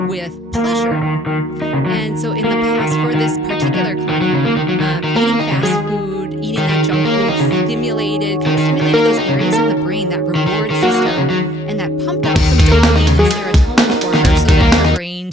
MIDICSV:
0, 0, Header, 1, 6, 480
1, 0, Start_track
1, 0, Key_signature, -6, "minor"
1, 0, Tempo, 472441
1, 1039, Time_signature, 4, 2, 24, 8
1, 15225, End_track
2, 0, Start_track
2, 0, Title_t, "Digital synth lead"
2, 0, Program_c, 0, 84
2, 5245, Note_on_c, 0, 70, 86
2, 5408, Note_off_c, 0, 70, 0
2, 5723, Note_on_c, 0, 68, 87
2, 6079, Note_off_c, 0, 68, 0
2, 9080, Note_on_c, 0, 70, 85
2, 9245, Note_off_c, 0, 70, 0
2, 9679, Note_on_c, 0, 70, 86
2, 9847, Note_off_c, 0, 70, 0
2, 10999, Note_on_c, 0, 66, 81
2, 11076, Note_off_c, 0, 66, 0
2, 11116, Note_on_c, 0, 66, 75
2, 11197, Note_off_c, 0, 66, 0
2, 12919, Note_on_c, 0, 70, 93
2, 13085, Note_off_c, 0, 70, 0
2, 13402, Note_on_c, 0, 68, 96
2, 13759, Note_off_c, 0, 68, 0
2, 15225, End_track
3, 0, Start_track
3, 0, Title_t, "Ambient pad"
3, 0, Program_c, 1, 92
3, 0, Note_on_c, 1, 51, 73
3, 0, Note_on_c, 1, 63, 67
3, 0, Note_on_c, 1, 66, 67
3, 0, Note_on_c, 1, 70, 68
3, 0, Note_on_c, 1, 82, 80
3, 4839, Note_off_c, 1, 70, 0
3, 4863, Note_off_c, 1, 82, 0
3, 4877, Note_on_c, 1, 73, 79
3, 4878, Note_on_c, 1, 68, 70
3, 12518, Note_off_c, 1, 51, 0
3, 12518, Note_off_c, 1, 63, 0
3, 12518, Note_off_c, 1, 68, 0
3, 12519, Note_off_c, 1, 66, 0
3, 12542, Note_off_c, 1, 73, 0
3, 12557, Note_on_c, 1, 63, 80
3, 12557, Note_on_c, 1, 66, 72
3, 12557, Note_on_c, 1, 70, 87
3, 15225, Note_off_c, 1, 63, 0
3, 15225, Note_off_c, 1, 66, 0
3, 15225, Note_off_c, 1, 70, 0
3, 15225, End_track
4, 0, Start_track
4, 0, Title_t, "Overdriven electric guitar"
4, 0, Program_c, 2, 29
4, 559, Note_on_c, 2, 58, 88
4, 910, Note_off_c, 2, 58, 0
4, 927, Note_on_c, 2, 51, 70
4, 996, Note_off_c, 2, 51, 0
4, 1038, Note_on_c, 2, 51, 73
4, 1152, Note_off_c, 2, 51, 0
4, 1284, Note_on_c, 2, 51, 69
4, 1395, Note_off_c, 2, 51, 0
4, 1642, Note_on_c, 2, 63, 70
4, 1747, Note_off_c, 2, 63, 0
4, 1761, Note_on_c, 2, 49, 64
4, 1805, Note_off_c, 2, 49, 0
4, 1887, Note_on_c, 2, 54, 71
4, 1956, Note_off_c, 2, 54, 0
4, 2480, Note_on_c, 2, 58, 89
4, 2830, Note_off_c, 2, 58, 0
4, 2843, Note_on_c, 2, 51, 70
4, 2914, Note_off_c, 2, 51, 0
4, 2957, Note_on_c, 2, 51, 73
4, 3072, Note_off_c, 2, 51, 0
4, 3194, Note_on_c, 2, 51, 67
4, 3310, Note_off_c, 2, 51, 0
4, 3559, Note_on_c, 2, 63, 69
4, 3666, Note_off_c, 2, 63, 0
4, 3677, Note_on_c, 2, 49, 63
4, 3724, Note_off_c, 2, 49, 0
4, 3802, Note_on_c, 2, 54, 68
4, 3874, Note_off_c, 2, 54, 0
4, 4156, Note_on_c, 2, 51, 91
4, 4233, Note_off_c, 2, 51, 0
4, 4279, Note_on_c, 2, 54, 84
4, 4386, Note_off_c, 2, 54, 0
4, 4398, Note_on_c, 2, 49, 72
4, 4510, Note_off_c, 2, 49, 0
4, 4522, Note_on_c, 2, 58, 64
4, 4594, Note_off_c, 2, 58, 0
4, 4637, Note_on_c, 2, 51, 83
4, 4683, Note_off_c, 2, 51, 0
4, 4760, Note_on_c, 2, 54, 68
4, 4804, Note_off_c, 2, 54, 0
4, 4878, Note_on_c, 2, 51, 72
4, 4992, Note_off_c, 2, 51, 0
4, 5117, Note_on_c, 2, 51, 68
4, 5232, Note_off_c, 2, 51, 0
4, 5240, Note_on_c, 2, 58, 91
4, 5469, Note_off_c, 2, 58, 0
4, 5481, Note_on_c, 2, 63, 68
4, 5586, Note_off_c, 2, 63, 0
4, 5599, Note_on_c, 2, 49, 65
4, 5644, Note_off_c, 2, 49, 0
4, 5721, Note_on_c, 2, 54, 72
4, 5793, Note_off_c, 2, 54, 0
4, 6679, Note_on_c, 2, 51, 70
4, 6752, Note_off_c, 2, 51, 0
4, 6797, Note_on_c, 2, 51, 74
4, 6912, Note_off_c, 2, 51, 0
4, 7041, Note_on_c, 2, 51, 70
4, 7153, Note_off_c, 2, 51, 0
4, 7162, Note_on_c, 2, 58, 96
4, 7390, Note_off_c, 2, 58, 0
4, 7402, Note_on_c, 2, 63, 69
4, 7507, Note_off_c, 2, 63, 0
4, 7517, Note_on_c, 2, 49, 66
4, 7564, Note_off_c, 2, 49, 0
4, 7642, Note_on_c, 2, 54, 73
4, 7714, Note_off_c, 2, 54, 0
4, 8598, Note_on_c, 2, 51, 71
4, 8672, Note_off_c, 2, 51, 0
4, 8715, Note_on_c, 2, 51, 73
4, 8831, Note_off_c, 2, 51, 0
4, 8954, Note_on_c, 2, 51, 70
4, 9070, Note_off_c, 2, 51, 0
4, 9077, Note_on_c, 2, 58, 93
4, 9307, Note_off_c, 2, 58, 0
4, 9319, Note_on_c, 2, 63, 71
4, 9426, Note_off_c, 2, 63, 0
4, 9436, Note_on_c, 2, 49, 65
4, 9483, Note_off_c, 2, 49, 0
4, 9556, Note_on_c, 2, 54, 70
4, 9631, Note_off_c, 2, 54, 0
4, 10519, Note_on_c, 2, 51, 71
4, 10592, Note_off_c, 2, 51, 0
4, 10635, Note_on_c, 2, 51, 75
4, 10751, Note_off_c, 2, 51, 0
4, 10874, Note_on_c, 2, 51, 70
4, 10990, Note_off_c, 2, 51, 0
4, 10999, Note_on_c, 2, 58, 97
4, 11228, Note_off_c, 2, 58, 0
4, 11238, Note_on_c, 2, 63, 72
4, 11345, Note_off_c, 2, 63, 0
4, 11355, Note_on_c, 2, 49, 67
4, 11402, Note_off_c, 2, 49, 0
4, 11480, Note_on_c, 2, 54, 73
4, 11553, Note_off_c, 2, 54, 0
4, 12443, Note_on_c, 2, 51, 73
4, 12514, Note_off_c, 2, 51, 0
4, 12560, Note_on_c, 2, 51, 82
4, 12673, Note_off_c, 2, 51, 0
4, 12797, Note_on_c, 2, 51, 79
4, 12912, Note_off_c, 2, 51, 0
4, 12923, Note_on_c, 2, 58, 102
4, 13151, Note_off_c, 2, 58, 0
4, 13163, Note_on_c, 2, 63, 77
4, 13268, Note_off_c, 2, 63, 0
4, 13280, Note_on_c, 2, 49, 74
4, 13325, Note_off_c, 2, 49, 0
4, 13404, Note_on_c, 2, 54, 78
4, 13475, Note_off_c, 2, 54, 0
4, 14365, Note_on_c, 2, 51, 78
4, 14435, Note_off_c, 2, 51, 0
4, 14481, Note_on_c, 2, 51, 83
4, 14594, Note_off_c, 2, 51, 0
4, 14722, Note_on_c, 2, 51, 80
4, 14834, Note_off_c, 2, 51, 0
4, 14843, Note_on_c, 2, 58, 107
4, 15071, Note_off_c, 2, 58, 0
4, 15084, Note_on_c, 2, 63, 76
4, 15188, Note_off_c, 2, 63, 0
4, 15225, End_track
5, 0, Start_track
5, 0, Title_t, "Upright bass"
5, 0, Program_c, 3, 32
5, 12557, Note_on_c, 3, 39, 97
5, 13451, Note_off_c, 3, 39, 0
5, 13758, Note_on_c, 3, 37, 77
5, 13838, Note_off_c, 3, 37, 0
5, 14475, Note_on_c, 3, 39, 99
5, 15225, Note_off_c, 3, 39, 0
5, 15225, End_track
6, 0, Start_track
6, 0, Title_t, "Drums"
6, 12557, Note_on_c, 9, 36, 107
6, 12558, Note_on_c, 9, 49, 89
6, 12558, Note_on_c, 9, 51, 86
6, 12658, Note_off_c, 9, 36, 0
6, 12659, Note_off_c, 9, 49, 0
6, 12659, Note_off_c, 9, 51, 0
6, 12797, Note_on_c, 9, 36, 97
6, 12797, Note_on_c, 9, 51, 70
6, 12898, Note_off_c, 9, 51, 0
6, 12899, Note_off_c, 9, 36, 0
6, 13038, Note_on_c, 9, 38, 118
6, 13038, Note_on_c, 9, 51, 89
6, 13140, Note_off_c, 9, 38, 0
6, 13140, Note_off_c, 9, 51, 0
6, 13164, Note_on_c, 9, 38, 39
6, 13265, Note_off_c, 9, 38, 0
6, 13280, Note_on_c, 9, 51, 68
6, 13382, Note_off_c, 9, 51, 0
6, 13519, Note_on_c, 9, 51, 88
6, 13621, Note_off_c, 9, 51, 0
6, 13758, Note_on_c, 9, 36, 92
6, 13758, Note_on_c, 9, 51, 69
6, 13859, Note_off_c, 9, 36, 0
6, 13860, Note_off_c, 9, 51, 0
6, 13998, Note_on_c, 9, 38, 119
6, 13998, Note_on_c, 9, 51, 90
6, 14099, Note_off_c, 9, 38, 0
6, 14099, Note_off_c, 9, 51, 0
6, 14120, Note_on_c, 9, 38, 38
6, 14222, Note_off_c, 9, 38, 0
6, 14237, Note_on_c, 9, 51, 67
6, 14339, Note_off_c, 9, 51, 0
6, 14361, Note_on_c, 9, 38, 37
6, 14462, Note_off_c, 9, 38, 0
6, 14476, Note_on_c, 9, 51, 86
6, 14477, Note_on_c, 9, 36, 107
6, 14578, Note_off_c, 9, 51, 0
6, 14579, Note_off_c, 9, 36, 0
6, 14601, Note_on_c, 9, 51, 43
6, 14702, Note_off_c, 9, 51, 0
6, 14717, Note_on_c, 9, 51, 67
6, 14718, Note_on_c, 9, 36, 98
6, 14819, Note_off_c, 9, 36, 0
6, 14819, Note_off_c, 9, 51, 0
6, 14842, Note_on_c, 9, 36, 95
6, 14943, Note_off_c, 9, 36, 0
6, 14958, Note_on_c, 9, 38, 121
6, 14958, Note_on_c, 9, 51, 92
6, 15060, Note_off_c, 9, 38, 0
6, 15060, Note_off_c, 9, 51, 0
6, 15083, Note_on_c, 9, 38, 43
6, 15184, Note_off_c, 9, 38, 0
6, 15225, End_track
0, 0, End_of_file